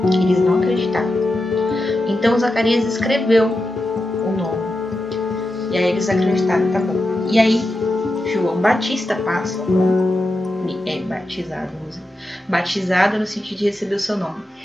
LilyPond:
\new Staff \with { instrumentName = "Handpan" } { \time 4/4 \key fis \minor \tempo 4 = 74 << { fis1 | r1 | fis1 | <fis fis' a' cis'' fis''>1 | } \\ { fis'16 a16 fis'16 a16 a'16 a16 a'16 a16 a'16 cis'16 a'8 a8 a'16 a16 | a8 a'16 a16 a'16 a16 a'16 a16 a'8 a16 a'16 a8 a'16 a16 | fis'16 a16 fis'16 a16 a'16 a16 a'16 a16 a'16 cis'16 a'8 a8 a'16 a16 | r1 | } >> }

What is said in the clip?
eles não acreditaram. Então Zacarias escreveu o nome. E aí eles acreditaram, tá bom. E aí João Batista passa, né? É batizado, batizado no sentido de receber o seu nome,